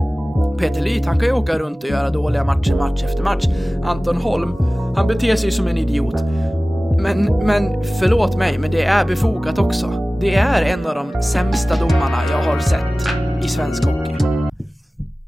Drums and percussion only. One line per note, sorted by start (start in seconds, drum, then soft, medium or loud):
0.35 kick medium
0.35 closed hi-hat medium
0.73 closed hi-hat soft
1.12 kick loud
1.12 closed hi-hat medium
1.50 snare medium
1.50 closed hi-hat medium
1.89 closed hi-hat soft
1.89 high tom medium
2.09 mid tom medium
2.28 closed hi-hat medium
2.28 mid tom medium
2.47 floor tom medium
2.66 kick loud
2.66 closed hi-hat medium
3.04 closed hi-hat soft
3.43 kick loud
3.43 closed hi-hat medium
3.82 clap loud
3.82 closed hi-hat medium
4.20 closed hi-hat soft
4.60 kick loud
4.60 closed hi-hat medium
4.97 kick medium
4.97 closed hi-hat medium
5.35 closed hi-hat soft
5.74 closed hi-hat medium
6.12 clap loud
6.12 closed hi-hat medium
6.51 closed hi-hat soft
6.91 kick medium
6.91 closed hi-hat medium
7.28 kick loud
7.28 closed hi-hat medium
7.66 closed hi-hat soft
8.05 kick loud
8.05 closed hi-hat medium
8.43 clap loud
8.43 closed hi-hat medium
8.82 closed hi-hat soft
9.22 kick loud
9.22 closed hi-hat medium
9.59 kick loud
9.59 closed hi-hat medium
9.97 closed hi-hat soft
10.36 kick loud
10.36 closed hi-hat medium
10.74 closed hi-hat medium
11.13 closed hi-hat soft
11.35 snare medium
11.53 snare medium
11.53 closed hi-hat medium
11.73 snare medium
11.90 kick loud
11.90 closed hi-hat medium
12.27 closed hi-hat medium
12.66 kick loud
12.66 closed hi-hat medium
13.04 clap loud
13.04 closed hi-hat medium
13.43 closed hi-hat medium
13.82 kick medium
13.82 closed hi-hat medium
14.20 kick loud
14.20 closed hi-hat medium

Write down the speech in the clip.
Peter Lyth, han kan ju åka runt och göra dåliga matcher match efter match. Anton Holm, han beter sig som en idiot. Men, men förlåt mig, men det är befogat också. Det är en av de sämsta domarna jag har sett i svensk hockey.